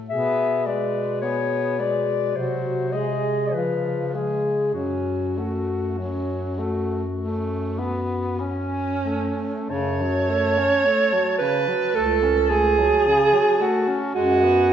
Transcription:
0.10 2.37 B2 soft
0.10 0.69 B3 medium
0.10 0.69 G#4 soft
0.10 0.68 E5 medium
0.66 1.24 G#3 soft
0.66 1.25 B4 soft
0.66 1.21 D5 medium
1.21 1.81 B3 soft
1.21 1.81 G#4 soft
1.21 1.81 C#5 medium
1.79 2.35 G#3 soft
1.79 2.36 B4 soft
1.79 2.38 D5 medium
2.35 3.55 C3 soft
2.35 2.95 F#3 soft
2.35 2.98 F#4 soft
2.35 2.94 C5 medium
2.92 3.53 G#3 soft
2.92 3.54 G#4 soft
2.92 3.55 D#5 medium
3.53 4.74 C#3 soft
3.53 4.16 F3 soft
3.53 4.16 F4 soft
3.53 4.16 B4 soft
4.14 4.74 G#3 soft
4.14 4.73 G#4 soft
4.14 4.74 G#4 soft
4.74 9.30 F#2 soft
4.74 5.39 F#3 soft
4.74 5.40 C#4 soft
4.74 9.00 F#4 soft
5.37 5.97 A3 soft
5.37 5.99 F#4 soft
5.98 6.60 F#3 soft
5.98 6.59 C#4 soft
6.58 7.02 A3 soft
6.58 7.02 F#4 soft
7.19 7.80 A3 soft
7.19 7.81 C#4 soft
7.79 8.41 B3 soft
7.79 8.38 F#4 soft
8.39 9.72 C#4 medium
8.39 9.04 C#4 soft
9.05 9.69 A3 soft
9.69 10.66 F#2 medium
9.69 10.03 C#3 medium
9.69 11.38 C#5 medium
9.69 14.11 A5 medium
10.02 10.31 F#3 soft
10.30 10.59 A3 soft
10.58 10.87 C#4 soft
10.85 11.14 A3 medium
11.13 11.42 F#3 soft
11.39 11.69 C#3 medium
11.39 11.97 B4 medium
11.68 11.94 F#3 soft
11.95 12.88 C#2 medium
11.95 12.24 A3 medium
11.95 12.52 A4 medium
12.23 12.53 C#4 medium
12.50 12.80 A3 soft
12.50 13.63 G#4 medium
12.79 13.08 F#3 medium
13.07 13.35 C#3 medium
13.33 13.63 F#3 medium
13.61 13.89 A3 medium
13.61 13.99 F#4 medium
13.88 14.14 C#4 soft
14.15 14.72 F#2 medium
14.15 14.45 G#3 medium
14.15 14.72 F#4 medium
14.15 14.72 G#5 medium
14.44 14.72 B3 medium

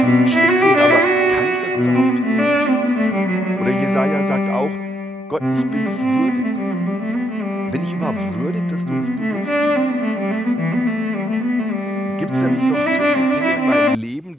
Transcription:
0.05 0.33 B2 medium
0.34 0.48 E4 medium
0.49 0.62 F#4 medium
0.61 0.76 G4 loud
0.77 0.91 D4 medium
0.90 1.05 E4 medium
1.04 1.78 F#4 medium
1.78 1.93 B2 medium
1.95 2.10 C4 medium
2.09 2.24 B3 medium
2.25 2.39 A3 medium
2.38 2.68 D4 medium
2.68 2.83 C4 medium
2.83 2.98 B3 medium
2.97 3.12 A3 medium
3.14 3.28 G3 medium
3.27 3.43 F#3 medium
3.44 3.59 F#3 medium
3.59 5.08 G3 medium
5.41 5.56 C3 medium
5.57 5.71 B3 medium
5.70 5.85 A3 medium
5.86 6.00 G3 medium
5.99 6.27 C4 medium
6.28 6.43 B3 medium
6.44 6.49 A3 medium
6.58 6.71 G3 medium
6.73 6.87 F3 medium
6.86 7.00 G3 medium
7.02 7.15 A3 medium
7.15 7.29 B3 medium
7.31 7.44 A3 medium
7.43 7.72 G3 medium
7.72 8.00 F3 medium
8.01 8.15 A3 medium
8.16 8.30 G3 soft
8.29 8.89 F3 medium
8.88 9.03 C3 medium
9.04 9.18 B3 soft
9.19 9.33 A3 medium
9.34 9.48 G3 medium
9.47 9.75 D4 medium
9.76 9.89 C4 medium
9.90 10.04 B3 medium
10.03 10.17 A3 medium
10.18 10.32 G3 medium
10.31 10.45 A3 medium
10.46 10.51 B3 medium
10.59 10.73 E3 medium
10.74 10.87 B3 medium
10.86 11.15 A3 medium
11.15 11.29 G3 medium
11.30 11.43 A3 medium
11.43 11.57 B3 medium
11.59 11.72 A3 medium
11.72 12.30 G3 medium
12.30 12.45 C3 medium
12.46 12.60 B3 medium
12.59 12.73 C4 medium
12.74 12.87 D4 medium
12.87 13.01 E4 medium
13.01 13.15 D4 medium
13.15 13.29 C4 medium
13.30 13.44 D4 medium
13.43 13.57 E4 medium
13.59 13.72 C4 medium
13.71 13.86 D4 medium
13.87 13.95 C4 medium

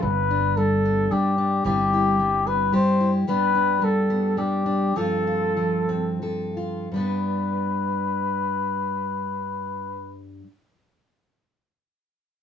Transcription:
0.02 1.07 G1 medium
0.02 1.64 G2 medium
0.02 0.59 B4 medium
0.31 1.11 D4 soft
0.57 1.11 G3 medium
0.57 1.13 A4 medium
0.85 1.62 B3 medium
1.11 1.65 G3 medium
1.11 1.37 D4 soft
1.11 1.65 G4 medium
1.38 1.65 D4 medium
1.64 2.69 G1 medium
1.64 3.26 G2 medium
1.64 2.19 G3 medium
1.64 2.46 C4 medium
1.64 1.92 E4 medium
1.64 2.48 G4 medium
1.93 2.99 E4 soft
2.19 2.71 G3 soft
2.47 3.24 C4 soft
2.47 2.74 B4 medium
2.72 3.24 G3 medium
2.72 4.96 G4 medium
2.72 3.12 C5 medium
3.01 3.24 E4 medium
3.27 4.95 G2 medium
3.27 3.80 G3 soft
3.27 4.09 B3 medium
3.27 3.54 D4 medium
3.27 3.86 B4 medium
3.55 4.37 D4 soft
3.81 4.36 G3 medium
3.81 4.40 A4 medium
4.10 4.92 B3 soft
4.37 4.92 G3 medium
4.37 4.65 D4 soft
4.37 4.98 G4 medium
4.66 4.95 D4 soft
4.96 6.90 G2 medium
4.96 5.56 F3 medium
4.96 5.88 C4 soft
4.96 5.26 F4 medium
4.96 6.22 A4 medium
5.27 6.56 F4 soft
5.57 6.21 F3 soft
5.89 6.88 C4 soft
6.22 6.92 F3 soft
6.22 6.88 A4 soft
6.57 6.88 F4 soft
6.92 10.42 G2 medium
6.92 10.44 G3 soft
6.92 10.24 B4 medium
6.96 10.46 B3 soft
6.96 10.48 D4 soft
7.00 10.50 B4 soft

